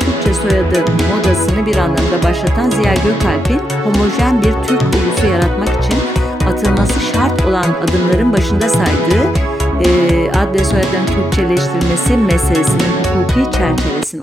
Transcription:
Already playing: E3 E4 G#4 B4, downlifter
0.01 E2 E4 G#4 C#5, snare, closed hi-hat
0.25 E3 E4 G#4 B4, kick, closed hi-hat
0.50 E4 G#4 B4, kick, closed hi-hat
0.62 E2
0.74 E4 G#4 B4, closed hi-hat
0.87 E3, mid tom
0.99 E2 E4 G#4 B4, snare, closed hi-hat
1.24 E2 E4 G#4 B4, closed hi-hat, mid tom
1.48 C#2 C#3 C#4 E4 G#4 C#5, kick, closed hi-hat
1.73 C#2 E4 G#4 C#5, closed hi-hat
1.85 C#2
1.97 C#2 E4 G#4 C#5, snare, closed hi-hat
2.22 C#2 E4 G#4 D#5, kick, closed hi-hat
2.47 C#2 E4 G#4 C#5, kick, closed hi-hat
2.71 C#2 E4 G#4 C#5, closed hi-hat
2.84 C#2, mid tom
2.96 C#2 E4 G#4 C#5, snare, closed hi-hat
3.20 B1 E4 G#4 C#5, closed hi-hat, mid tom
3.45 C#2 F#4 A4 C#5, kick, closed hi-hat
3.70 C#3 F#4 A4 C#5, closed hi-hat
3.94 C#2 F#4 A4 C#5, snare, closed hi-hat
4.19 C#3 F#4 A4 C#5, kick, closed hi-hat
4.44 F#4 A4 C#5, kick, closed hi-hat
4.56 C#2
4.68 F#4 A4 D#5, closed hi-hat
4.80 C#3, mid tom
4.93 C#2 F#4 A4 B4, snare, closed hi-hat
5.17 C#2 F#4 A4 C#5, closed hi-hat, mid tom
5.42 B1 B3 D#4 F#4 B4, kick, closed hi-hat
5.66 B1 D#4 F#4 A4, closed hi-hat, cowbell
5.79 B1
5.91 B1 D#4 F#4 B4, snare, closed hi-hat
6.16 B1 D#4 F#4 B4, kick, closed hi-hat, cowbell
6.40 B1 D#4 F#4 B4, kick, closed hi-hat
6.65 B1 D#4 F#4 B4, closed hi-hat
6.77 B1, mid tom
6.89 B1 D#4 F#4 B4, snare, closed hi-hat
7.14 D#2 D#4 F#4 B4, closed hi-hat, mid tom
7.38 E2 E3 E4 G#4 B4, kick, closed hi-hat
7.63 E3 E4 G#4 C#5, closed hi-hat
7.88 E2 E4 G#4 B4, snare, closed hi-hat
8.12 E3 E4 G#4 B4, kick, closed hi-hat
8.37 E4 G#4 B4, kick, closed hi-hat
8.49 E2
8.61 E4 G#4 B4, closed hi-hat
8.74 E3, mid tom
8.86 E2 E4 G#4 B4, snare, closed hi-hat
9.11 E2 E4 G#4 B4, closed hi-hat, mid tom
9.35 C#2 C#3 C#4 E4 G#4 C#5, kick, closed hi-hat
9.60 C#2 E4 G#4 C#5, closed hi-hat
9.72 C#2
9.84 C#2 E4 G#4 C#5, snare, closed hi-hat
10.09 C#2 E4 G#4 C#5, kick, closed hi-hat
10.34 C#2 E4 G#4 C#5, kick, closed hi-hat
10.58 C#2 E4 G#4 C#5, closed hi-hat
10.71 C#2, mid tom
10.83 C#2 E4 G#4 C#5, snare, closed hi-hat
11.07 B1 E4 G#4 C#5, closed hi-hat, mid tom
11.32 C#2 F#4 A4 C#5, kick, closed hi-hat
11.57 C#3 F#4 A4 C#5, closed hi-hat
11.81 C#2 F#4 A4 C#5, snare, closed hi-hat
12.06 C#3 F#4 A4 C#5, kick, closed hi-hat
12.31 F#4 A4 C#5, kick, closed hi-hat
12.43 C#2
12.55 F#4 A4 C#5, closed hi-hat
12.67 C#3, mid tom
12.79 C#2 F#4 A4 C#5, snare, closed hi-hat
13.04 C#2 F#4 A4 C#5, closed hi-hat, mid tom
13.29 B1 F#3 B3 D#4 F#4 B4 D#5, kick, closed hi-hat
13.53 B1 F#4 B4 D#5, closed hi-hat, cowbell
13.66 B1
13.78 B1 F#4 B4 D#5, snare, closed hi-hat

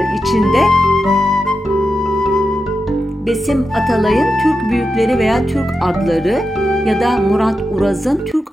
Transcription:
Already playing: C2 F4 A5
0.22 F1 G4 B5
0.42 F1 C4 A4 C6
0.84 G4
1.03 G1 G3 D5 B5
1.45 A4 C6
1.65 D2 G4 B5
2.06 G4
2.26 D2 G4
2.66 G1 A4
2.87 G1 D4 B4
3.28 A4
3.48 F1 F3 C5
3.70 A5
3.90 G4
4.03 B5
4.10 C2 F4 A5
4.52 F4
4.64 A5
4.71 C2 F4 G5
5.12 F1 G4
5.33 F1 C4 A4 F5
5.54 E5
5.74 F5
5.80 G5
5.84 F5
5.94 G1 G3 D5 G5
6.36 A4
6.55 D2 G4
6.96 G4
7.17 D2 G4
7.58 G1 A4
7.78 G1 D4 B4
8.19 A4

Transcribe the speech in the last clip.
için de Besim Atalay'ın Türk Büyükleri veya Türk Adları ya da Murat Uraz'ın Türk